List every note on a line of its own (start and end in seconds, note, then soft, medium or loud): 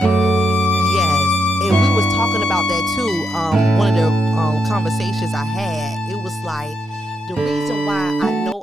0.01 1.67 F#2 medium
0.01 1.68 A3 medium
0.01 1.68 F#4 medium
0.01 1.72 D6 loud
1.69 3.50 G2 medium
1.69 3.50 B3 medium
1.69 3.51 E4 medium
1.69 3.09 C#6 loud
3.07 3.55 B5 loud
3.52 7.30 A2 medium
3.52 7.31 C#4 medium
3.52 7.31 E4 medium
3.56 6.86 A5 medium
6.90 7.33 A5 medium
7.36 8.19 D3 medium
7.36 8.23 B5 medium
8.22 8.52 A3 soft
8.22 8.52 F#4 medium
8.22 8.52 A5 medium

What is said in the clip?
grew up in. That's yes, and we was talking about that too. Um, one of the um conversations I had, it was like the reason why I know